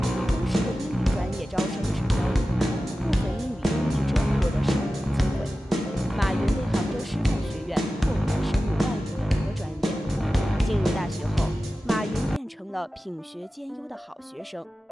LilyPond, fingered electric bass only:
\new Staff \with { instrumentName = "Fingered electric bass" } { \clef bass \time 4/4 \key gis \phrygian \tempo 4 = 116 b,,8 r16 b,,8 r8 b,,8 r4 r16 gis,,16 b,,16 | b,,8 r16 b,,8 r8 b,,8 r8. dis,8 cis,8 | cis,8 r16 cis,8 r8 cis,8 r4 r16 b,,16 ais,,16 | a,,8 r16 a,,8 r8 a,,8 r4 r16 gis,,16 gis,,16 |
gis,,8 r16 gis,,8 r8 gis,,8 r4 r16 fis,,16 gis,,16 | gis,,8 r16 gis,,8 r8 gis,,8 r4 r16 fis,,16 gis,,16 | }